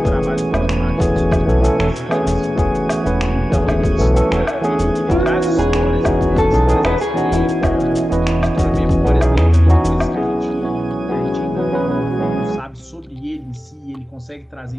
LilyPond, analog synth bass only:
\new Staff \with { instrumentName = "Analog synth bass" } { \clef bass \time 4/4 \key e \major \tempo 4 = 95 e,,16 r8 e,,8 r16 e,,8. b,,16 r16 e,,16 r8 e,,16 r16 | e,,16 r8 e,,8 r16 e,,8. b,,16 r16 e,,16 r8 e,,16 r16 | e,,16 r8 e,,8 r16 e,,8. b,,16 r16 e,,16 r8 e,,16 r16 | e,,16 r8 e,,8 r16 e,,8. b,,8 e,8 r16 e,,16 r16 |
r1 | }